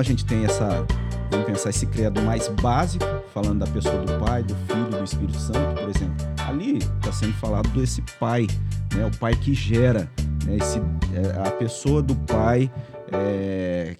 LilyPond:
<<
  \new Staff \with { instrumentName = "Clean electric guitar" } { \time 4/4 \key g \minor \tempo 4 = 71 r8 <g' bes' d''>16 <g' bes' d''>16 r8 <g' bes' d''>16 <g' bes' d''>16 r8 <g' bes' d''>16 <g' bes' d''>16 r8 <g' bes' d''>16 r16 | r8 <fis' a' d''>16 <fis' a' d''>16 r8 <fis' a' d''>16 <fis' a' d''>16 r8 <fis' a' d''>16 <fis' a' d''>16 r8 <fis' a' d''>16 r16 | r8 <g' bes' d''>16 r2. r16 | r1 | }
  \new Staff \with { instrumentName = "Upright piano" } { \time 4/4 \key g \minor r8 <g' bes' d''>16 r8. <g' bes' d''>16 <bes' d''>16 r8 <g' bes' d''>16 r8. <g' bes' d''>16 r16 | r8 <fis' a' d''>16 r8. <fis' a' d''>16 <a' d''>16 r8 <fis' a' d''>16 r8. <fis' a' d''>16 r16 | r8 <g' bes' d''>16 r8. <g' bes' d''>16 <bes' d''>16 r8 <g' bes' d''>16 r8. <g' bes' d''>16 r16 | r8 <fis' a' d''>16 r8. <fis' a' d''>16 <a' d''>16 r8 <fis' a' d''>16 r8 <a' d''>16 <fis' a' d''>16 r16 | }
  \new Staff \with { instrumentName = "Fingered electric bass" } { \clef bass \time 4/4 \key g \minor g,,8. a,,16 bes,,8 r8 g,,8 a,,16 r16 fis,,8. r16 | d,8. ees,16 fis,8 r8 d,8 ees,16 r16 d,8. r16 | g,,8. a,,16 bes,,8 r8 g,,8 a,,16 r16 fis,,8. r16 | d,8. ees,16 fis,8 r8 d,8 ees,16 r4 r16 | }
  \new DrumStaff \with { instrumentName = "Drums" } \drummode { \time 4/4 hh16 hh16 hh16 hh16 <hh bd ss>16 hh16 hh16 hh16 hh16 hh16 hh16 hh16 <hh bd ss>16 hh16 hh8 | hh16 hh16 hh16 hh16 <hh bd ss>16 hh16 hh16 hh16 hh16 hh16 hh8 <hh bd ss>16 hh16 hh8 | hh16 <hh ss>16 hh16 hh16 <hh bd ss>16 hh16 hh16 hh16 hh16 hh16 hh16 hh16 <hh bd ss>16 hh16 hh16 hh16 | hh16 hh16 hh8 <hh bd ss>16 hh16 hh16 hh16 hh16 hh16 <hh ss>8 r4 | }
>>